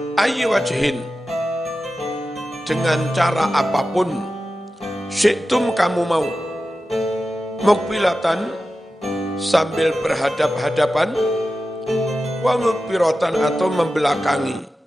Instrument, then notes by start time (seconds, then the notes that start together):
harpsichord
Already playing: D3 B3 D5
0.40 E5
0.55 B2 B3 D#5
1.27 E3 B3 E5
1.65 D5
1.84 C5
1.98 D3 B4
2.36 C5
2.52 D5
2.68 C3 A3 C5
2.77 D5
2.84 C5
2.92 D5
2.99 C5
3.06 D5
3.16 C5
3.38 G2 B3 D5
3.58 E5
3.76 F#5
4.09 G3
4.81 G2 B3 G5
5.51 A2 A3 A5
6.20 E2 E5
6.90 A2 A3 A4
7.59 F#2 A3 B4
7.95 C5
8.29 F#3
9.02 G2 B3 D5
9.71 G#2 B3 E5
9.92 C5
10.08 D5
10.27 C5
10.42 B2 B4
11.15 A2 A3 G4
11.87 C3 A3 A4
12.07 C5
12.24 B4
12.59 A2 C5
13.33 D3 A3 B4
13.72 A4
14.10 G2 B3 G4